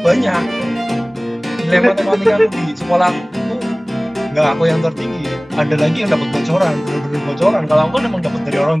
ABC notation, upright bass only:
X:1
M:4/4
L:1/8
Q:"Swing" 1/4=220
K:Gm
V:1 name="Upright bass" clef=bass
G,,2 F,,2 B,,, z C,,2 | [K:Bb] B,,,4 F,,4 | G,,,4 D,,4 | G,,,4 C,,4 |
F,,,4 C,,4 | B,,,4 B,,,2 A,,,2 | G,,,4 A,,,2 B,,,2 | C,,4 G,,,4 |]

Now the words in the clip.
banyak. Nilai matematika aku di sekolah tuh nggak aku yang tertinggi. Ada lagi yang dapat bocoran, bener-bener bocoran. Kalau aku kan emang dapat dari orang